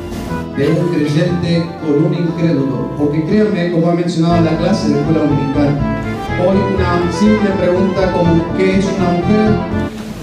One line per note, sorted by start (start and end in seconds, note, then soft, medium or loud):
0.00 0.26 F2 soft
0.00 0.26 F2 medium
0.00 0.24 D4 soft
0.00 0.25 F4 soft
0.00 0.30 F5 medium
0.00 0.77 B5 medium
0.05 0.30 A3 soft
0.25 1.23 G#3 soft
0.25 1.24 B3 soft
0.25 1.25 E4 soft
0.29 0.75 E2 medium
0.29 0.75 E2 soft
0.29 1.26 B3 medium
0.29 0.40 B4 medium
0.29 0.79 E5 soft
0.54 0.59 G#4 medium
0.67 0.73 C5 medium
0.78 1.25 E3 medium
0.78 1.25 E3 soft
0.78 1.02 B4 medium
0.78 1.29 D5 soft
0.78 1.27 B5 soft
1.03 1.15 A4 medium
1.16 1.22 G#4 medium
1.24 2.23 A3 soft
1.24 2.24 C4 soft
1.28 1.74 F2 soft
1.28 1.75 F2 medium
1.28 2.29 D4 soft
1.28 1.40 G4 medium
1.28 1.78 C5 soft
1.28 1.77 A5 medium
1.53 1.66 F4 medium
1.66 1.80 G4 medium
1.78 2.25 A2 medium
1.78 2.25 A2 soft
1.78 2.18 F4 medium
1.78 2.28 C5 soft
1.78 2.28 A5 soft
2.16 2.30 D4 medium
2.24 3.24 A3 soft
2.24 3.25 C4 soft
2.24 3.26 E4 soft
2.29 2.75 E2 soft
2.29 2.76 E2 soft
2.29 3.29 C4 soft
2.29 3.80 E4 soft
2.29 3.28 C5 medium
2.29 3.28 A5 medium
2.79 3.25 C2 soft
2.79 3.26 C2 medium
3.25 4.25 G#3 soft
3.25 4.26 B3 soft
3.25 4.26 E4 soft
3.29 3.76 E2 soft
3.29 4.10 B3 soft
3.29 4.10 E5 soft
3.29 4.10 G#5 soft
3.79 4.26 E3 soft
3.79 4.27 E3 medium
4.26 6.22 A3 medium
4.26 4.41 A3 medium
4.26 6.23 C4 soft
4.26 6.23 E4 medium
4.30 4.39 A1 medium
4.30 4.38 A2 medium
4.30 4.53 A2 medium
4.30 4.44 E4 medium
4.30 4.35 E4 medium
4.30 4.42 E5 loud
4.42 4.55 C4 medium
4.42 4.55 F4 medium
4.42 4.56 F5 medium
4.55 4.63 A1 medium
4.55 4.77 A2 medium
4.55 4.63 A2 medium
4.55 4.67 A3 medium
4.55 4.92 E4 medium
4.55 4.94 E4 medium
4.55 4.92 E5 medium
4.68 4.80 C4 medium
4.79 4.89 A1 medium
4.79 4.88 A2 medium
4.79 5.02 A2 medium
4.79 4.91 A3 medium
4.92 5.04 C4 medium
4.92 5.07 F4 medium
4.92 4.98 F4 medium
4.92 5.05 F5 medium
5.04 5.13 A1 medium
5.04 5.13 A2 medium
5.04 5.27 A2 medium
5.04 5.17 A3 medium
5.04 5.13 G4 medium
5.04 5.32 G4 medium
5.04 5.30 G5 medium
5.17 5.29 C4 medium
5.30 5.38 A1 medium
5.30 5.38 A2 medium
5.30 5.52 A2 medium
5.30 5.41 A3 medium
5.30 5.56 A4 medium
5.30 5.39 A4 medium
5.30 5.54 A5 loud
5.42 5.54 C4 medium
5.54 5.62 A1 medium
5.54 5.62 A2 medium
5.54 5.76 A2 medium
5.54 5.66 A3 medium
5.54 5.66 G4 medium
5.54 5.67 G4 medium
5.54 5.67 G5 medium
5.66 5.79 C4 medium
5.66 5.72 F4 medium
5.66 5.79 F4 medium
5.66 5.80 F5 medium
5.79 5.87 A1 medium
5.79 5.87 A2 medium
5.79 6.01 A2 medium
5.79 5.90 A3 medium
5.79 6.03 E4 medium
5.79 6.04 E5 medium
5.91 6.03 C4 medium
6.03 6.12 A1 medium
6.03 6.12 A2 medium
6.03 6.26 A2 medium
6.03 6.15 A3 medium
6.03 6.16 F4 medium
6.03 6.16 F5 medium
6.15 6.28 C4 medium
6.15 6.28 G4 medium
6.15 6.28 G5 medium
6.24 7.21 G#3 medium
6.24 7.22 D4 medium
6.24 7.23 E4 medium
6.24 6.39 E4 medium
6.28 6.36 E1 medium
6.28 6.50 E2 medium
6.28 6.37 E2 medium
6.28 6.40 G#4 medium
6.28 6.41 G#4 medium
6.28 6.40 G#5 medium
6.40 6.52 D4 medium
6.40 6.46 A4 medium
6.40 6.53 A4 medium
6.40 6.54 A5 medium
6.52 6.61 E1 medium
6.52 6.75 E2 medium
6.52 6.61 E2 medium
6.52 6.65 E4 medium
6.52 6.76 B4 medium
6.52 6.77 B4 medium
6.52 6.77 B5 medium
6.65 6.77 D4 medium
6.77 6.86 E1 medium
6.77 6.85 E2 medium
6.77 6.99 E2 medium
6.77 6.89 E4 medium
6.77 7.02 G#4 medium
6.77 7.02 G#5 loud
6.90 7.02 D4 medium
7.01 7.10 E1 medium
7.01 7.10 E2 medium
7.01 7.24 E2 medium
7.01 7.14 E4 medium
7.01 7.15 A4 medium
7.01 7.14 A4 medium
7.01 7.14 A5 loud
7.14 7.27 D4 medium
7.14 7.27 B4 medium
7.14 7.26 B4 medium
7.14 7.27 B5 medium
7.22 8.18 A3 medium
7.22 8.19 C4 medium
7.22 8.21 E4 medium
7.22 7.30 C5 loud
7.22 7.40 C5 loud
7.26 7.34 A1 medium
7.26 7.48 A2 medium
7.26 7.35 A2 medium
7.26 7.38 A3 medium
7.26 7.39 C6 loud
7.38 7.52 C4 medium
7.38 7.50 G4 medium
7.38 7.52 G4 medium
7.38 7.52 G5 medium
7.50 7.59 A1 medium
7.50 7.73 A2 medium
7.50 7.59 A2 medium
7.50 7.64 A3 medium
7.50 7.74 A4 medium
7.50 7.75 A4 medium
7.50 7.76 A5 medium
7.65 7.76 C4 medium
7.75 7.84 A1 medium
7.75 7.97 A2 medium
7.75 7.83 A2 medium
7.75 7.87 A3 medium
7.75 7.87 B4 medium
7.75 7.88 B4 medium
7.75 7.88 B5 loud
7.87 8.01 C4 medium
7.87 7.99 C5 medium
7.87 8.02 C5 medium
7.87 8.01 C6 medium
7.99 8.09 A1 medium
7.99 8.21 A2 medium
7.99 8.08 A2 medium
7.99 8.13 A3 medium
7.99 8.08 A4 medium
7.99 8.23 A4 medium
7.99 8.24 A5 medium
8.13 8.25 C4 medium
8.19 9.90 A3 medium
8.19 9.90 C4 medium
8.19 9.90 F4 medium
8.23 8.33 F1 medium
8.23 8.46 F2 medium
8.23 8.33 F2 medium
8.23 8.36 A3 medium
8.23 8.35 D4 medium
8.23 8.30 D4 medium
8.23 8.37 D5 loud
8.36 8.49 C4 medium
8.36 8.48 E4 medium
8.36 8.49 E4 medium
8.36 8.50 E5 medium
8.48 8.57 F1 medium
8.48 8.71 F2 medium
8.48 8.57 F2 medium
8.48 8.61 A3 medium
8.48 8.85 D4 medium
8.48 8.85 D5 medium
8.61 8.73 C4 medium
8.73 8.82 F1 medium
8.73 8.95 F2 medium
8.73 8.82 F2 medium
8.73 8.85 A3 medium
8.85 8.98 C4 medium
8.85 8.91 E4 medium
8.85 8.98 E4 medium
8.85 8.99 E5 medium
8.97 9.06 F1 medium
8.97 9.20 F2 medium
8.97 9.06 F2 medium
8.97 9.10 A3 medium
8.97 9.21 F4 medium
8.97 9.23 F4 medium
8.97 9.23 F5 loud
9.09 9.22 C4 medium
9.22 9.31 F1 medium
9.22 9.30 F2 medium
9.22 9.45 F2 medium
9.22 9.34 A3 medium
9.22 9.46 G4 medium
9.22 9.47 G4 medium
9.22 9.47 G5 loud
9.34 9.47 C4 medium
9.47 9.55 F1 medium
9.47 9.69 F2 medium
9.47 9.55 F2 medium
9.47 9.59 A3 medium
9.47 9.59 F4 medium
9.47 9.60 F4 medium
9.47 9.60 F5 medium
9.60 9.72 C4 medium
9.60 9.73 E4 medium
9.60 9.72 E4 medium
9.60 9.73 E5 medium
9.71 9.80 F1 medium
9.71 9.90 F2 medium
9.71 9.80 F2 medium
9.71 9.83 A3 medium
9.71 9.90 D4 medium
9.71 9.90 D5 medium
9.84 9.90 C4 medium